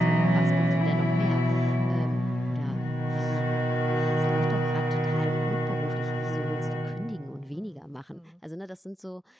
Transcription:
cello
Already playing: B2 E3 F#3 D#4
0.21 F#3 C#4
0.78 B2 F#3 E4
1.40 F#3
2.08 F#3
2.73 B2 D#3 F#4

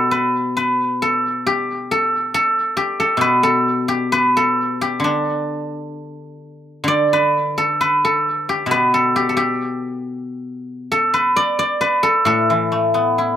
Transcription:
guzheng
Already playing: B2 G3 G4 A4 B4
0.11 B4
0.57 B4
1.02 A4
1.47 G4
1.91 A4
2.34 A4
2.77 G4
3.00 A4
3.17 B2
3.21 B4
3.43 A4
3.88 G4
4.12 B4
4.37 A4
4.81 G4
5.00 D3
5.04 D4
6.84 D3
6.88 D5
7.13 B4
7.58 A4
7.81 B4
8.05 A4
8.49 G4
8.66 B2
8.71 B4
8.94 A4
9.16 G4
9.29 A4
9.37 G4
10.92 A4
11.14 B4
11.36 D5
11.59 D5
11.81 B4
12.03 A4
12.25 A2 A4
12.50 E3
12.72 A3
12.94 B3
13.18 E4

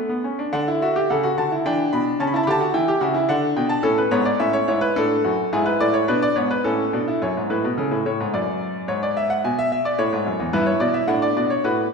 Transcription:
grand piano
Already playing: D3 F#5
0.09 B3
0.24 C#4
0.39 D4
0.53 D3 D4 F#5
0.68 E4
0.82 F#4 E5
0.96 G4
1.10 C#3 A4 F#5
1.23 F#4
1.38 D3 F#4 A5
1.52 E4
1.66 E3 D4 G5
1.93 B2 B5
2.20 C#3 C#4 A5
2.27 B5
2.34 E4 A5
2.43 D3 G4 B5
2.50 A5
2.60 F#4
2.74 E3 E4 G5
2.88 G4
3.01 C#3 F#4 E5
3.14 E4
3.29 D3 D4 F#5
3.56 B2 G5
3.69 A5
3.83 A2 C#4 A4
3.98 B4
4.11 G#2 B3 C#5
4.25 D5
4.40 A2 C#4 E5
4.53 C#5
4.68 G#2 E4 C#5
4.81 B4
4.96 A2 D4 A4
5.24 F#2 F#4
5.53 G#2 E4 G#4
5.66 B4
5.80 A2 D5
5.94 C#5
6.08 B2 D4 B4
6.22 D5
6.36 G#2 B3 C#5
6.51 B4
6.64 A2 C#4 A4
6.93 B2 D4
7.08 E4
7.22 F#2 C#5
7.37 G#2
7.50 A2 B4
7.64 B2
7.77 C#3 A4
7.91 A2
8.06 A2 C#5
8.20 G#2
8.34 F#2 D5
8.88 G#2 C#5
9.03 D5
9.17 E5
9.30 F#5
9.44 B2 G#5
9.59 E5
9.72 E5
9.85 D5
9.99 A2 C#5
10.13 G#2
10.27 F#2
10.40 E2
10.53 G2 E4 B4
10.66 C#5
10.80 B2 D5
10.94 E5
11.08 A2 D4 F#5
11.22 D5
11.36 B2 D5
11.50 C#5
11.64 A2 F#4 B4

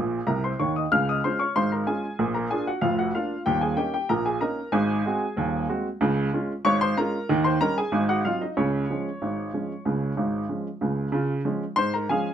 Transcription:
upright piano
Already playing: A#1 A#2 G#4
0.27 C2 C3 A#4 A#5
0.44 C5 C6
0.60 D#2 D#3 C#5 C#6
0.76 D#5 D#6
0.92 C#2 C#3 F5 F6
1.09 D#5 D#6
1.24 G#3 C#4 F4 C5 C6
1.39 C#5 C#6
1.56 G#1 G#2 C5 C6
1.72 A#4 A#5
1.87 G#3 C#4 F4 G#4 G#5
2.19 A#1 A#2
2.34 A#4 A#5
2.51 A#3 D4 F4 G#4 G#5
2.67 F#4 F#5
2.81 F1 F2 F4 F5
2.99 F#4 F#5
3.15 A#3 D4 F4 F5
3.46 D#1 D#2 G4 G5
3.61 G#4 G#5
3.77 A#3 C#4 D#4 G4 G5
3.94 G4 G5
4.09 A#1 A#2 A#4 A#5
4.26 G#4 G#5
4.41 A#3 C#4 D#4 A#4 A#5
4.72 G#1 G#2 G#4 G#5
5.06 G#3 C4 F#4
5.36 D#1 D#2
5.69 G#3 C4 F#4
6.01 C#2 C#3
6.33 G#3 C#4 F4
6.65 G#1 G#2 C#5 C#6
6.81 C5 C6
6.97 G#3 C#4 F4 A#4 A#5
7.29 D#2 D#3
7.44 C5 C6
7.61 G3 C#4 D#4 A#4 A#5
7.78 G#4 G#5
7.92 G#1 G#2
8.09 F#4 F#5
8.25 F#3 C4 D#4 F4 F5
8.41 D#4 D#5
8.57 C#2 C#3 C#4 C#5
8.90 F3 G#3 C#4
9.22 G#1 G#2
9.53 F3 G#3 C#4
9.86 C#2 C#3
10.17 G#1 G#2
10.49 F3 G#3 C#4
10.81 C#2 C#3
11.12 C#3 F4
11.45 F3 G#3 C#4
11.76 G#2 C5 C6
11.94 A#4 A#5
12.09 F3 G#3 C#4 G#4 F5 G#5

